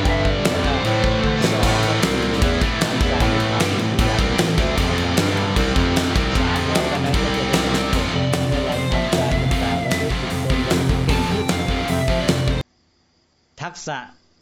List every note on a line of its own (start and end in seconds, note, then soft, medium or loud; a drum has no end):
0.00 0.43 G2 medium
0.00 0.44 D3 loud
0.00 0.45 G3 loud
0.00 0.83 G3 medium
0.00 0.83 D4 medium
0.00 0.83 A4 medium
0.05 0.38 G2 medium
0.05 0.28 E5 loud
0.05 kick loud
0.05 crash medium
0.25 0.67 D5 medium
0.25 kick medium
0.44 0.78 F2 medium
0.44 0.83 G2 medium
0.44 0.83 D3 medium
0.44 0.84 G3 medium
0.44 snare loud
0.44 crash medium
0.64 0.84 G2 medium
0.64 0.83 D3 medium
0.64 0.83 G3 medium
0.64 1.41 C5 medium
0.64 kick medium
0.83 1.42 A2 medium
0.83 1.00 A2 loud
0.83 1.43 E3 loud
0.83 1.61 A3 medium
0.83 1.42 A3 loud
0.83 1.60 E4 medium
0.83 1.62 C5 medium
0.83 crash medium
1.04 1.20 A2 medium
1.04 kick medium
1.23 1.40 D3 medium
1.23 kick medium
1.42 1.59 A2 medium
1.42 1.63 E3 medium
1.42 1.62 A3 medium
1.42 snare medium
1.46 1.62 A2 medium
1.61 2.00 A2 loud
1.61 2.02 A2 medium
1.61 2.02 E3 medium
1.61 2.02 A3 medium
1.61 2.03 A3 loud
1.61 2.01 E4 medium
1.61 2.01 B4 medium
1.61 kick medium
1.61 crash loud
1.61 crash medium
1.83 crash medium
2.01 2.39 C2 loud
2.01 2.41 C3 medium
2.01 2.41 G3 loud
2.01 2.41 C4 medium
2.01 2.42 C4 medium
2.01 2.41 G4 medium
2.01 2.41 D5 medium
2.01 snare loud
2.01 crash medium
2.22 crash soft
2.33 snare soft
2.40 2.60 E2 loud
2.40 2.61 E3 medium
2.40 4.75 A3 medium
2.40 2.61 B3 loud
2.40 4.75 E4 medium
2.40 2.61 E4 loud
2.40 4.75 B4 medium
2.40 kick loud
2.40 crash medium
2.61 3.00 A2 loud
2.61 3.00 E3 loud
2.61 3.01 A3 loud
2.61 kick loud
2.61 crash medium
2.81 snare loud
2.81 crash medium
3.00 3.19 E2 medium
3.00 3.20 E3 medium
3.00 3.20 B3 loud
3.00 3.21 E4 loud
3.00 kick loud
3.00 crash medium
3.20 3.57 A2 loud
3.20 3.60 A2 medium
3.20 3.60 E3 medium
3.20 3.60 A3 loud
3.20 kick loud
3.20 crash medium
3.40 crash medium
3.59 3.78 G2 medium
3.59 3.79 G2 medium
3.59 3.78 D3 loud
3.59 3.79 G3 loud
3.59 snare loud
3.59 crash medium
3.79 3.95 A2 medium
3.79 3.98 A2 medium
3.79 3.95 E3 medium
3.79 crash medium
3.99 4.17 A2 loud
3.99 4.18 A2 loud
3.99 4.18 E3 medium
3.99 4.19 A3 loud
3.99 kick loud
3.99 crash medium
4.18 4.37 C2 loud
4.18 4.38 C3 loud
4.18 4.38 G3 loud
4.18 4.38 C4 loud
4.18 kick loud
4.18 crash medium
4.38 4.57 A2 medium
4.38 4.54 A2 medium
4.38 4.55 E3 medium
4.38 snare loud
4.38 crash medium
4.58 4.76 D2 medium
4.58 4.77 D3 loud
4.58 4.78 A3 loud
4.58 4.78 D4 loud
4.58 kick loud
4.58 crash medium
4.77 5.14 F2 medium
4.77 5.17 F2 medium
4.77 5.17 C3 loud
4.77 5.17 F3 medium
4.77 5.18 F3 medium
4.77 5.17 C4 medium
4.77 5.17 G4 medium
4.77 kick medium
4.77 crash medium
4.98 crash medium
5.17 5.54 G2 loud
5.17 5.56 G2 loud
5.17 5.57 D3 medium
5.17 5.57 G3 medium
5.17 5.57 G3 loud
5.17 5.57 D4 medium
5.17 5.57 A4 medium
5.17 snare loud
5.17 crash medium
5.37 crash medium
5.56 5.75 C2 loud
5.56 5.76 C3 medium
5.56 7.13 F3 medium
5.56 5.77 G3 medium
5.56 7.92 C4 medium
5.56 5.77 C4 loud
5.56 7.92 G4 medium
5.56 kick loud
5.56 crash medium
5.76 6.13 F2 loud
5.76 6.16 F2 loud
5.76 6.15 C3 loud
5.76 6.16 F3 loud
5.76 kick loud
5.76 crash medium
5.96 snare medium
5.96 crash medium
6.15 6.34 C2 medium
6.15 6.35 C3 loud
6.15 6.35 G3 medium
6.15 6.36 C4 loud
6.15 kick loud
6.15 crash medium
6.35 6.72 F2 medium
6.35 6.75 F2 medium
6.35 6.74 C3 medium
6.35 6.75 F3 medium
6.35 kick loud
6.35 crash medium
6.56 crash medium
6.74 6.93 D2 medium
6.74 6.94 D3 loud
6.74 6.94 A3 loud
6.74 6.95 D4 loud
6.74 snare loud
6.74 crash medium
6.94 7.13 F2 medium
6.94 7.11 F2 medium
6.94 7.11 C3 medium
6.94 crash medium
7.05 snare soft
7.14 7.51 C2 medium
7.14 7.53 C3 medium
7.14 7.54 G3 loud
7.14 7.54 C4 loud
7.14 7.92 D5 medium
7.14 kick loud
7.14 crash medium
7.34 crash medium
7.53 7.90 C2 medium
7.53 7.92 C3 medium
7.53 7.93 G3 medium
7.53 7.94 C4 loud
7.53 snare loud
7.53 crash medium
7.74 snare medium
7.93 8.07 F2 medium
7.93 8.12 F2 medium
7.93 8.12 C3 medium
7.93 8.12 F3 medium
7.93 12.61 F3 medium
7.93 12.61 C4 medium
7.93 12.61 G4 medium
7.93 kick medium
7.93 crash loud
8.13 8.31 F2 medium
8.13 8.26 F2 medium
8.13 8.31 C3 medium
8.13 8.75 D5 medium
8.32 8.46 F2 medium
8.32 8.51 F2 medium
8.32 8.51 C3 medium
8.32 snare loud
8.32 open hi-hat medium
8.52 8.66 F2 medium
8.52 8.71 F2 medium
8.52 8.72 C3 medium
8.52 8.72 F3 medium
8.52 kick medium
8.72 8.86 F2 medium
8.72 8.90 F2 medium
8.72 8.90 C3 medium
8.72 8.93 C5 medium
8.72 open hi-hat soft
8.91 9.10 F2 medium
8.91 9.10 C3 medium
8.91 9.06 F3 medium
8.91 9.11 F3 loud
8.91 9.29 E5 medium
8.91 kick medium
9.11 9.29 F2 medium
9.11 9.25 F2 medium
9.11 9.29 C3 medium
9.11 snare loud
9.11 open hi-hat soft
9.31 9.49 F2 medium
9.31 9.45 F2 medium
9.31 9.49 C3 medium
9.31 9.84 F5 medium
9.31 kick medium
9.51 9.78 F2 medium
9.51 9.70 F2 medium
9.51 9.70 C3 medium
9.51 9.70 F3 medium
9.51 kick loud
9.51 open hi-hat soft
9.71 9.89 F2 medium
9.71 9.89 C3 medium
9.84 10.07 E5 medium
9.91 10.05 F2 medium
9.91 10.09 F2 medium
9.91 10.09 C3 medium
9.91 snare loud
9.91 open hi-hat medium
10.10 10.29 F2 medium
10.10 10.30 C3 medium
10.10 10.30 F3 medium
10.10 kick medium
10.30 10.44 F2 medium
10.30 10.48 F2 medium
10.30 10.49 C3 medium
10.30 open hi-hat medium
10.50 10.64 F2 medium
10.50 10.69 F2 medium
10.50 10.69 C3 medium
10.50 10.70 F3 loud
10.50 kick medium
10.69 10.83 F2 medium
10.69 10.88 F2 medium
10.69 10.89 C3 medium
10.69 snare medium
10.69 open hi-hat medium
10.89 11.03 F2 medium
10.89 11.08 F2 medium
10.89 11.08 C3 medium
10.89 kick medium
11.09 11.23 F2 medium
11.09 11.28 F2 medium
11.09 11.28 C3 medium
11.09 11.29 F3 medium
11.09 11.30 A5 medium
11.09 kick loud
11.09 open hi-hat medium
11.29 11.42 F2 medium
11.29 11.47 F2 medium
11.29 11.47 C3 medium
11.29 11.51 G5 medium
11.48 11.62 F2 medium
11.48 11.67 F2 medium
11.48 11.67 C3 medium
11.48 11.90 F5 medium
11.48 snare loud
11.48 open hi-hat medium
11.68 11.87 F2 medium
11.68 11.82 F2 medium
11.68 11.88 C3 medium
11.68 11.88 F3 medium
11.68 kick medium
11.88 12.02 F2 loud
11.88 12.06 F2 medium
11.88 12.07 C3 medium
11.88 12.20 E5 medium
11.88 open hi-hat medium
12.08 12.27 F2 medium
12.08 12.27 C3 medium
12.08 12.21 F3 medium
12.08 12.28 F3 medium
12.08 kick medium
12.21 12.50 D5 medium
12.27 12.41 F2 medium
12.27 12.46 F2 medium
12.27 12.46 C3 medium
12.27 snare medium
12.27 open hi-hat soft
12.47 12.61 F2 medium
12.47 12.61 C3 medium
12.47 12.61 C5 medium
12.47 kick medium